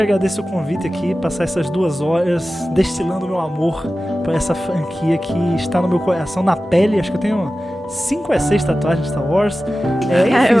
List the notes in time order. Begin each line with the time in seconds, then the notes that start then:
Already playing: G2 G3 B3 A4 B4 E5 G5
0.04 G5
0.21 E5
0.38 G5
0.55 E5
0.74 F#2 A5
0.92 D5
1.02 B3
1.08 B4
1.28 A4
1.46 D5
1.55 F#3
1.64 A5
1.83 D5
2.00 A5
2.18 D5
2.36 E2 E5
2.48 G5
2.60 B3 E5
2.72 B4
2.84 B5
2.97 G5
3.10 E5
3.22 B4
3.35 B5
3.47 G5
3.62 E5
3.72 B4
3.84 G2 D5
3.96 G5
4.09 B3 D5
4.21 B4
4.34 B5
4.47 G5
4.58 D5
4.71 B4
4.83 B5
4.95 G5
5.07 D5
5.19 B4
5.29 G2 E5
5.40 G5
5.52 B3 E5
5.65 B4
5.76 B5
5.90 G5
6.01 E5
6.14 B4
6.26 B5
6.38 G5
6.51 E5
6.64 B4
6.78 F#2 D5
6.92 A5
7.07 B3 D5
7.18 B4
7.32 B5
7.46 A5
7.58 D5
7.71 B4
7.84 B5
7.97 A5
8.11 D5
8.24 B4
8.36 D2 D3 F#5
8.53 D4
8.62 D5
8.70 A3
8.86 A4
9.11 D5
9.35 F#5
9.60 D5
9.67 A3
9.83 C2 C3 G5
10.01 G3
10.09 E5
10.17 C4
10.33 C5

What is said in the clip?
agradeço o convite aqui, passar essas duas horas destilando meu amor por essa franquia que está no meu coração, na pele. Acho que eu tenho cinco a seis tatuagens de Star Wars. É, enfim,